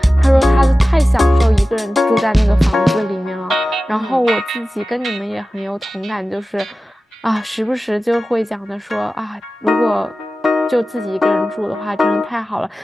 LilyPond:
<<
  \new Staff \with { instrumentName = "Synth stab" } { \time 4/4 \key ees \minor \tempo 4 = 78 r8 <des' f' aes' des''>8 r8 <des' f' aes' des''>8 r8 <des' f' bes' des''>8 r8 <des' f' bes' des''>8 | r8 <ees' ges' bes' ees''>8 r8 <ees' ges' bes' ees''>8 r8 <ees' ges' bes' ees''>8 r8 <ees' ges' bes' ees''>8 | r8 <des' f' aes' des''>8 r8 <des' f' aes' des''>8 r8 <des' f' bes' des''>8 r8 <des' f' bes' des''>8 | r8 <ees' ges' bes' ees''>8 r8 <ees' ges' bes' ees''>8 r8 <ees' ges' bes' ees''>8 r8 <ees' ges' bes' ees''>8 | }
  \new Staff \with { instrumentName = "Clean electric guitar" } { \time 4/4 \key ees \minor r1 | r8 <bes ees' ges'>16 <bes ees' ges'>16 r8 <bes ees' ges'>16 <bes ees' ges'>16 r8 <bes ees' ges'>16 r8. <bes ees' ges'>16 <bes ees' ges'>16 | r8 <aes des' f'>16 r2. r16 | r1 | }
  \new Staff \with { instrumentName = "Sub bass" } { \clef bass \time 4/4 \key ees \minor des,8 bes,,8 ces,8 des,8 r4 bes,,8 r8 | r1 | r1 | r1 | }
  \new DrumStaff \with { instrumentName = "Drums" } \drummode { \time 4/4 <hh bd>16 hh16 hh16 hh16 <hh bd ss>16 hh16 hh16 <hh ss>16 <hh bd>16 hh16 hh16 ss16 \tuplet 3/2 { <bd sn>8 sn8 sn8 } | r4 r4 r4 r4 | r4 r4 r4 r4 | r4 r4 r4 r4 | }
>>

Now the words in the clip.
他说他嗯太享受一个人住在那个房子里面了。然后嗯我自己跟你们也很有同感，就是啊，时不时就会讲的说啊，如果就自己一个人住的话，真的太好了。